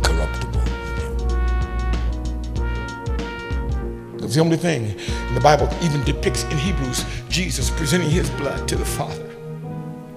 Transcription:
0.01 A#1 A#2 A#4, kick, closed hi-hat
0.23 closed hi-hat
0.36 closed hi-hat
0.53 A4, kick, closed hi-hat
0.66 A#4, snare, closed hi-hat
0.85 muted fingered electric bass stroke, closed hi-hat
0.98 C2 A#3, kick, closed hi-hat
1.18 F#4, closed hi-hat
1.29 A#1 A#2, closed hi-hat
1.48 closed hi-hat
1.61 G#1 A#2, kick, closed hi-hat
1.79 closed hi-hat
1.93 snare, closed hi-hat
2.13 closed hi-hat
2.24 A#1, closed hi-hat
2.44 closed hi-hat
2.56 A#2 A#4, kick, closed hi-hat
2.75 closed hi-hat
2.88 closed hi-hat
3.06 A4, kick, closed hi-hat
3.18 A#4, snare, closed hi-hat
3.38 muted fingered electric bass stroke, closed hi-hat
3.50 C2 A#3, kick, closed hi-hat
3.69 G4, kick, closed hi-hat
3.82 A#2
4.13 A#2
5.08 A#1 A#2 A#4, kick, closed hi-hat
5.28 closed hi-hat
5.41 closed hi-hat
5.58 A4, kick, closed hi-hat
5.70 A#4, snare, closed hi-hat
5.91 muted fingered electric bass stroke, closed hi-hat
6.03 C2 A#3, kick, closed hi-hat
6.21 F#4, closed hi-hat
6.34 A#1 A#2, closed hi-hat
6.53 closed hi-hat
6.66 G#1 A#2, kick, closed hi-hat
6.84 closed hi-hat
6.98 snare, closed hi-hat
7.18 closed hi-hat
7.29 A#1, closed hi-hat
7.49 closed hi-hat
7.61 A#2 A#4, kick, closed hi-hat
7.80 closed hi-hat
7.94 closed hi-hat
8.11 A4, kick, closed hi-hat
8.23 A#4, snare, closed hi-hat
8.43 muted fingered electric bass stroke, closed hi-hat
8.56 C2 A#3, closed hi-hat
8.71 G4, kick
8.77 closed hi-hat
8.87 A#1 A#2, closed hi-hat

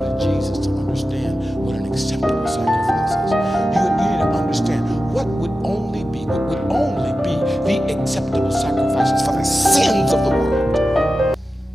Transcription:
Already playing: C2 G2 C3 E3 G3 E4 C5 D5 E5 F5
0.19 G1 E4 C5
0.53 G2
0.88 C3
1.23 E3
1.56 G3
1.91 C3
2.23 D#2 G4 D#5
2.45 F5
2.57 A#2
2.67 A5
2.88 D#3 G5
3.11 F5
3.23 G3
3.31 D#5
3.54 A#3 F5
3.76 G5
3.90 D#3
3.98 F5
4.20 A#1 G4 D#5
4.56 A#2
4.91 D#3
5.24 G3
5.60 A#3
5.94 D#3
6.28 C2 E4 C5
6.51 E5
6.62 G2
6.74 F5
6.96 C3 E5
7.18 D5
7.30 E3
7.41 C5
7.65 G3 D5
7.98 C3
8.33 G1 G4 E5
8.54 F5
8.65 G2
8.77 E5
8.99 C3 G5
9.33 E3
9.65 G3 G5
9.87 E5
9.99 C3
10.10 D5
10.31 D#2 G4 A#4
10.52 C5
10.65 A#2
10.74 D5
10.96 D#3 D#5
11.19 C5

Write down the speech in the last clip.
to Jesus to understand what an acceptable sacrifice is. You, you need to understand what would only be, what would only be the acceptable sacrifices for the sins of the world.